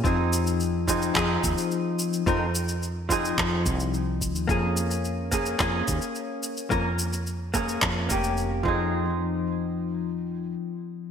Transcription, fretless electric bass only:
X:1
M:4/4
L:1/16
Q:1/4=108
K:Fm
V:1 name="Fretless electric bass" clef=bass
F,,8 F,,2 E,, z4 z | F,,8 F,,2 C,,4- C,, E,, | F,,8 F,,2 E,, z4 z | F,,8 F,,2 F,,,4 F,,2- |
F,,12 z4 |]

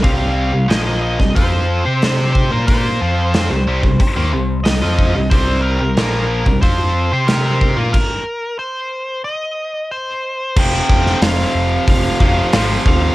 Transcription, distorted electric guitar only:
X:1
M:4/4
L:1/16
Q:1/4=91
K:Cm
V:1 name="Distorted electric guitar" clef=bass
[C,G,C]3 [C,G,] [B,,F,B,]3 [C,G,] [F,CF]3 [CGc]4 [B,FB]- | [B,FB]2 [F,CF]3 [C,G,] [C,G,] [C,G,] z [E,B,] [C,G,]2 [C,G,] [F,CF]2 [C,G,] | [C,G,C]3 [C,G,] [B,,F,B,]3 [C,G,] [F,CF]3 [CGc]4 [B,F] | z16 |
[F,,C,F,]8- [F,,C,F,]2 [F,,C,F,]2 [F,,C,F,]4 |]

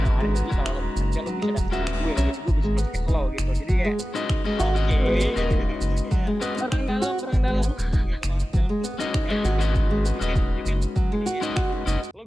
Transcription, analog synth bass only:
X:1
M:4/4
L:1/16
Q:1/4=99
K:G#m
V:1 name="Analog synth bass" clef=bass
G,,,2 z D,,,2 z F,,, z3 D,,,3 z B,,, z | G,,,2 z D,,,2 z F,,, z G,,, z4 z G,,,2- | G,,,2 z D,,,2 z F,,, z8 z | G,,,2 z D,,,2 z F,,, z G,,, z4 z G,,,2- |
G,,,2 z D,,,2 z F,,, z6 z F,,, z |]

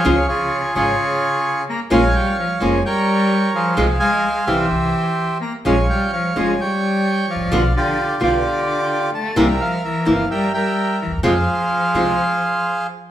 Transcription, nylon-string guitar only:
X:1
M:4/4
L:1/8
Q:1/4=129
K:Fm
V:1 name="Nylon-string guitar" clef=bass
[D,F,A,DF] z2 [D,F,A,DF] z4 | [F,B,DF] z2 [F,B,DF] z4 | [C,F,A,CF] z2 [C,=E,G,C=E] z4 | [F,A,DF] z2 [F,A,DF] z4 |
[=B,,=D,G,=B,F] z2 [B,,D,G,B,F] z4 | [C,=E,B,C=E] z2 [C,E,B,CE] z4 | [C,F,A,CF] z2 [C,F,A,CF] z4 |]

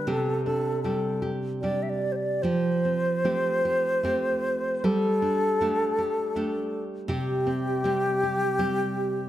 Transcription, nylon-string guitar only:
X:1
M:3/4
L:1/8
Q:1/4=78
K:Cmix
V:1 name="Nylon-string guitar"
[C,G] D [G,DG] G [G,DG]2 | [F,G] C [A,CG] G [A,CG]2 | [G,G] D [A,DG] G [A,DG]2 | [C,G] C [G,CG] G [G,CG]2 |]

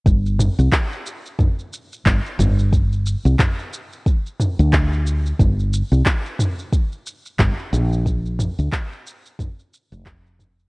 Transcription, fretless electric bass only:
X:1
M:4/4
L:1/16
Q:"Swing 16ths" 1/4=90
K:Gm
V:1 name="Fretless electric bass" clef=bass
G,,,2 z C,, z8 G,,, z G,,,2- | G,,,2 z C,, z6 z D,,4 z | G,,,2 z C,, z8 G,,, z B,,,2- | B,,,2 z D,, z6 z F,,,4 z |]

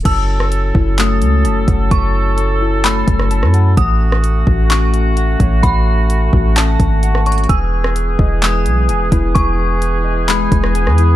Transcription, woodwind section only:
X:1
M:4/4
L:1/8
Q:1/4=129
K:F#dor
V:1 name="Woodwind section"
[F,CEA]8- | [F,CEA]8 | [A,F]8- | [A,F]8 |
[E,B,G]8- | [E,B,G]8 |]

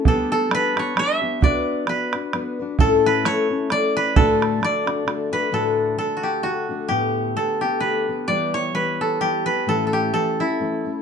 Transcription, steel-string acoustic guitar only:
X:1
M:3/4
L:1/8
Q:"Swing" 1/4=131
K:D
V:1 name="Steel-string acoustic guitar"
[G,B,DG]2 [G,B,DG] [B,DG] [G,B,DG] [B,DG] | [B,DFB]2 [B,DFB] [DFB] [B,DFB] [DFB] | [A,,A,CEA]2 [A,CEA] [CEA] [A,CEA]2 | [D,,A,,D,A,DF]2 [D,A,DF] [D,A,DF] [D,A,DF] [D,A,DF] |
[D,,A,,D,A,DF]2 [D,A,DF]2 [D,A,DF] [D,A,DF] | [D,,A,,D,A,B,G]2 [D,A,B,G] [D,A,B,G] [D,A,B,G] [D,A,B,G] | [E,G,B,G]2 [E,G,B,G]2 [E,G,B,G] [G,B,G] | [A,,E,A,CE]2 [E,A,CE] [A,CE] [E,A,CE] [A,CE] |]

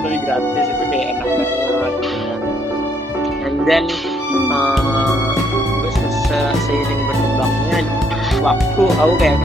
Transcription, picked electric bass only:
X:1
M:4/4
L:1/8
Q:1/4=102
K:Amix
V:1 name="Picked electric bass" clef=bass
z8 | z8 | A,,, A,,, A,,, A,,, A,,, A,,, A,,, A,,, | A,,, A,,, A,,, A,,, A,,, A,,, A,,, D,, |]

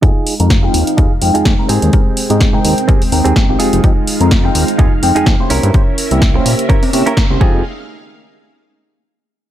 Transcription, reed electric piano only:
X:1
M:4/4
L:1/16
Q:"Swing 16ths" 1/4=126
K:Fm
V:1 name="Reed electric piano"
[A,CEFG] z2 [A,CEFB]2 [A,CEFg]3 [A,CEFG] z [A,CEFg]3 [A,CEGB]3 | [A,CEGB] z2 [A,CEGe]2 [A,CEBg]3 [A,CEGB] z [A,CEBg]3 [A,CEFG]3 | [A,CEFG] z2 [A,CEFB]2 [A,CEFg]3 [A,CEFG] z [A,CEFg]3 [B,D=EGc]3 | [B,D=EGc] z2 [B,DEG=e]2 [B,DEGc]3 [B,DEGc] z [B,DEGd] [B,DEGd] z [B,DEGc] [A,C_EFG]2 |
z16 |]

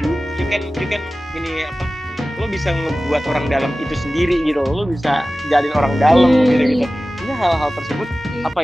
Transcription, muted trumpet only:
X:1
M:4/4
L:1/16
Q:"Swing 16ths" 1/4=84
K:Ebm
V:1 name="Muted trumpet"
B4 B2 A2 G4 B4 | c3 d6- d z2 d4 | B4 B2 A2 d4 B4 |]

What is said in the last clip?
do you can you can ini apa lo bisa ngebuat orang dalam itu sendiri gitu lo bisa jalin orang dalam hmm. gitu gitu maksudnya hal-hal tersebut hmm. apa